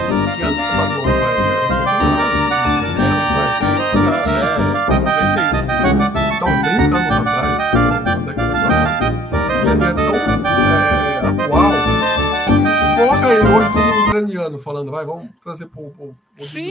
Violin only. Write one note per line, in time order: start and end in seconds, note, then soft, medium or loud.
0.09 1.05 A#5 medium
1.04 2.02 C6 medium
2.00 2.66 A#5 medium
2.64 2.89 A5 medium
2.89 2.98 A5 medium
2.96 3.62 A#5 medium
3.61 3.78 G5 medium
3.76 3.93 A#5 medium
11.53 12.49 A5 medium
12.47 13.42 G5 loud
13.42 14.12 C6 loud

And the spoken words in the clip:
E de que ano que é Babylon 5? É uma coisa já de 20 é anos de 90, atrás. É, de 91, piloto. Então, 30 anos atrás, eu estou uma década atrasado. E, é, e é tão é, é, é, atual. Se, se, coloca ele hoje como um ucraniano falando, vai, vamos trazer para o de